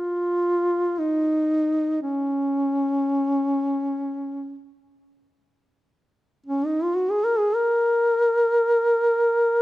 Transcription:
Already playing: F4
0.98 D#4
2.02 C#4
6.46 C#4
6.66 D#4
6.83 F4
6.96 F#4
7.10 G#4
7.24 A#4
7.38 G#4
7.55 A#4

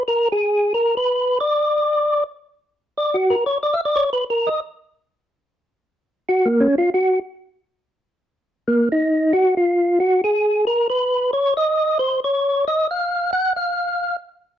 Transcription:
0.08 A#4
0.32 G#4
0.74 A#4
0.97 B4
1.40 D5
2.97 D5
3.14 F#4
3.30 A#4
3.46 C#5
3.63 D5
3.74 E5
3.86 D5
3.96 C#5
4.13 B4
4.31 A#4
4.47 D#5
6.28 F#4
6.45 A#3
6.60 C#4
6.78 F4
6.94 F#4
8.68 A#3
8.92 D#4
9.34 F#4
9.57 F4
10.00 F#4
10.24 G#4
10.67 A#4
10.90 B4
11.34 C#5
11.57 D#5
11.99 C5
12.24 C#5
12.68 D#5
12.91 F5
13.33 F#5
13.56 F5

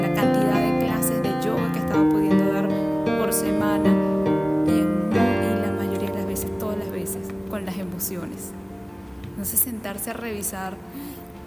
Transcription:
Already playing: D3 F3 F4
0.22 C4
0.54 F4
0.88 F3
1.24 C4
1.57 F3
1.94 D#3
2.31 G3
2.70 D#4
3.06 A#3
3.45 D#4
3.85 G3
4.26 D#3
4.68 F3
5.11 G2 G3 A#3
5.17 F4 A#4

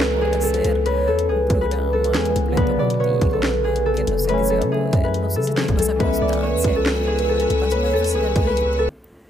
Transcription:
Already playing: C#2 E3 G#3 B3 C#4 A4 B4 C#5, downlifter
0.00 snare, clap
0.21 G#4
0.33 closed hi-hat
0.43 A4
0.54 closed hi-hat
0.64 C#2, closed hi-hat
0.86 B4 C#5, closed hi-hat
1.07 E2 A4
1.19 closed hi-hat
1.29 C#2 G#4 B4
1.50 C#2, kick, closed hi-hat
1.61 B4
1.71 closed hi-hat
1.93 A4
2.04 closed hi-hat
2.12 E2 E3 G#3 B3 G#4, snare, clap, closed hi-hat
2.17 C#4
2.25 closed hi-hat
2.36 C#2, closed hi-hat
2.52 D3 F#3
2.57 B1 B3 B4 D5, kick, closed hi-hat
2.61 C#3
2.79 B2 D5
2.90 closed hi-hat
3.00 B4 C#5
3.21 B1, kick, closed hi-hat
3.33 A4
3.43 snare, clap
3.64 G#4
3.76 closed hi-hat
3.86 A4
3.97 closed hi-hat
4.07 F#1, closed hi-hat
4.24 E3 F#3
4.29 A3 B4 C#5, closed hi-hat
4.34 C#4
4.50 A4
4.61 C#3, closed hi-hat
4.71 G#4 E5
4.93 F#2, kick, closed hi-hat
5.04 B4
5.14 closed hi-hat
5.36 C#3 A4
5.47 closed hi-hat
5.55 E3 F#3 A3 G#4, snare, clap, closed hi-hat
5.60 C#4
5.68 F#1, kick, closed hi-hat
5.79 C#2 A4, closed hi-hat
5.96 E3 G#3
6.00 C#2 B3 B4 E5 G#5 C#6 E6, kick, closed hi-hat
6.05 C#4
6.21 C#2 D5
6.33 closed hi-hat
6.43 B4 C#5
6.54 E2
6.64 C#2, kick, closed hi-hat
6.76 A4
6.86 snare, clap
7.07 G#4
7.19 closed hi-hat
7.29 A4
7.40 closed hi-hat
7.50 C#2, closed hi-hat
7.71 B4 C#5, closed hi-hat
7.93 E2 A4
8.04 closed hi-hat
8.14 C#2 G#4 B4
8.36 C#2, kick, closed hi-hat
8.47 B4
8.57 closed hi-hat
8.79 A4

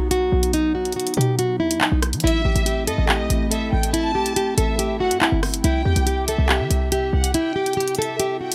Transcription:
Already playing: B1 F#3 B3 D#4
0.11 F#4, closed hi-hat
0.32 B1
0.43 closed hi-hat
0.53 D#4, closed hi-hat
0.75 F#4
0.85 closed hi-hat
0.92 D#3 F#4, closed hi-hat
1.00 closed hi-hat
1.07 closed hi-hat
1.14 B2 G4, closed hi-hat
1.21 closed hi-hat
1.39 F#4, closed hi-hat
1.60 D#2 E4
1.71 closed hi-hat
1.76 B2
1.81 D#4, clap
1.92 B1
2.02 cross-stick, closed hi-hat
2.13 F#3, closed hi-hat
2.20 A1 A3 C4 E4 E5, closed hi-hat
2.27 closed hi-hat
2.45 A1 G4
2.56 A1, closed hi-hat
2.66 G4, closed hi-hat
2.87 A2 A4 D#5, closed hi-hat
2.98 A1
3.09 G4, clap
3.19 B1
3.30 A1, closed hi-hat
3.51 A4 E5, closed hi-hat
3.72 A1 G5
3.83 closed hi-hat
3.93 E4 A5, closed hi-hat
4.15 B1 G4
4.26 closed hi-hat
4.36 A1 G4, closed hi-hat
4.58 A1 A4 E5, closed hi-hat
4.79 G4, closed hi-hat
5.00 F#4 F#5
5.11 A2, closed hi-hat
5.21 A1 E4, clap
5.32 G1
5.43 cross-stick, open hi-hat
5.54 closed hi-hat
5.64 C2 C3 E4 G4 G5, closed hi-hat
5.85 E2 G4
5.96 C2, closed hi-hat
6.07 G4, closed hi-hat
6.28 A4 E5, closed hi-hat
6.38 C2
6.49 G4, clap
6.60 E3
6.70 C2, closed hi-hat
6.92 G4 E5, closed hi-hat
7.13 C2 F#5
7.24 closed hi-hat
7.34 E4 G5, closed hi-hat
7.56 G4
7.66 closed hi-hat
7.73 G4, closed hi-hat
7.80 closed hi-hat
7.88 closed hi-hat
7.95 A4 E5, closed hi-hat
8.02 closed hi-hat
8.20 G4, closed hi-hat
8.41 F#4 G5

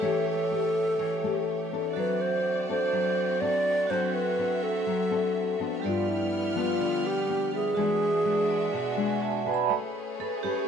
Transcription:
Already playing: A3 G4 A4 C#5 E5
0.00 E3 A3 C#4 G4 B4 C#5
0.05 E5
0.29 A4
0.51 A3 C#4 G4
0.99 E3
1.24 A3 C#4 G4
1.72 C4 D4 A4
1.93 F#3 C4 F#4 A4 D5
1.98 B4 C5 E5
2.21 C5
2.69 C4 D4 A4 C5
2.93 F#3
3.41 C4 D4 A4 D5
3.87 F#3 C4 D4 F#4 A4 C5 E5
3.91 C4 A4 F#5
4.14 B4
4.38 C4 D4 A4
4.63 A4
4.86 F#3
5.11 C4 D4 A4
5.59 F3 B3 D4
5.80 G3 G4 A4 F6
5.84 G2 B3 F4 B4 D5
6.09 E4
6.55 F3 B3 D4 F4
6.81 D3
7.06 G4
7.29 F3 B3 D4
7.52 G3 F4 G#4 A4 B4 E5
7.75 E3 G#3 D4 F#4 G#5
7.79 G#3 F#4 B4 D5 E5
8.24 G#3 D4 F#4
8.50 D5
8.58 E5
8.73 B2 F#5
8.97 G#3 D4 F#4
9.06 G#5
9.22 A5
9.46 C#4 G#4 B4
9.54 B5
9.70 A3 G#4 B4 C#5
10.19 C#4 G#4 A4 B4
10.43 C#4 G4 G#4 B4

